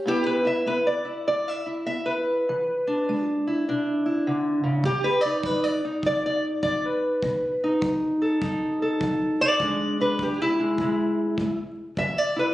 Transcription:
0.06 steel-string acoustic guitar G#2 B3 E4 G4
0.26 steel-string acoustic guitar B4
0.45 steel-string acoustic guitar E4 E5
0.66 steel-string acoustic guitar B3 B4
0.87 steel-string acoustic guitar D5
1.05 steel-string acoustic guitar E4
1.28 steel-string acoustic guitar G#2 D5
1.48 steel-string acoustic guitar E5
1.66 steel-string acoustic guitar E4
1.86 steel-string acoustic guitar B3 E5
2.06 steel-string acoustic guitar B4
2.49 steel-string acoustic guitar E3
2.87 steel-string acoustic guitar D4
3.09 steel-string acoustic guitar G#3
3.47 steel-string acoustic guitar E4
3.69 steel-string acoustic guitar B2 D4
4.06 steel-string acoustic guitar E4
4.27 steel-string acoustic guitar D3
4.64 steel-string acoustic guitar C#3
4.84 steel-string acoustic guitar B2 G4, kick
5.04 steel-string acoustic guitar B4
5.21 steel-string acoustic guitar D5
5.25 steel-string acoustic guitar D#4
5.43 steel-string acoustic guitar F#3 B4, kick
5.64 steel-string acoustic guitar D5
5.85 steel-string acoustic guitar D#4
6.03 steel-string acoustic guitar D5, kick
6.07 steel-string acoustic guitar F#3
6.26 steel-string acoustic guitar D5
6.63 steel-string acoustic guitar F#3 D5, kick
6.86 steel-string acoustic guitar B4
7.22 steel-string acoustic guitar B2, kick
7.64 steel-string acoustic guitar D#4
7.81 steel-string acoustic guitar F#3, kick
8.22 steel-string acoustic guitar A4
8.41 steel-string acoustic guitar F#3 D#4, kick
8.82 steel-string acoustic guitar A4
9.01 steel-string acoustic guitar F#3, kick
9.41 steel-string acoustic guitar D5
9.60 steel-string acoustic guitar E3 G#3 D4, kick
10.01 steel-string acoustic guitar D4 B4
10.19 steel-string acoustic guitar G#3 G4, kick
10.42 steel-string acoustic guitar E4
10.60 steel-string acoustic guitar G#3
10.78 steel-string acoustic guitar B2 G#3, kick
11.38 steel-string acoustic guitar G#3, kick
11.97 steel-string acoustic guitar E3 E5, kick
12.18 steel-string acoustic guitar D5
12.36 steel-string acoustic guitar E4 B4

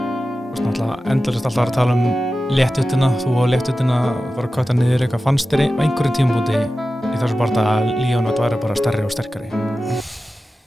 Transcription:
Already playing: nylon-string guitar A#2 G#3 C4 D4, alto saxophone F4
0.55 nylon-string guitar F3 G#3 C4 D4
1.05 nylon-string guitar G#3 C4 D4
1.54 nylon-string guitar A2 F#3 B3 C#4
1.59 alto saxophone E4
1.83 alto saxophone F#4
2.04 nylon-string guitar F#3 B3 C#4
2.32 alto saxophone G#4
2.53 nylon-string guitar E3
2.58 alto saxophone E4
2.78 nylon-string guitar F#3 B3 C#4
2.82 alto saxophone F#4
3.32 alto saxophone F#4
3.53 nylon-string guitar C3 A#3 E4 A4
3.58 alto saxophone E4
4.03 nylon-string guitar A#3 E4 A4
4.52 nylon-string guitar G2
4.77 nylon-string guitar A#3 E4 A4
5.52 nylon-string guitar F3 A3 C4, alto saxophone G4
5.79 alto saxophone F4
6.27 nylon-string guitar A3 C4 E4, alto saxophone F4
6.52 nylon-string guitar C3, alto saxophone D4
6.77 alto saxophone E4
7.02 nylon-string guitar A3 C4 E4, alto saxophone E4
7.29 alto saxophone F#4
7.51 nylon-string guitar B2 A3 D4 F#4
8.26 nylon-string guitar D4 G#4 C#5
8.51 nylon-string guitar E3
8.75 nylon-string guitar D4 G#4 C#5
9.50 nylon-string guitar A2 G#3 C#4 E4, alto saxophone E4
9.78 alto saxophone F#4

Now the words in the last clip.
svona endalist alltaf að tala um léttutina, þú og léttutina var að kvæta niður eitthvað, fannst þér á einhverjum tímbúti í þessum barnda að Líónveit væri bara stærri og sterkari?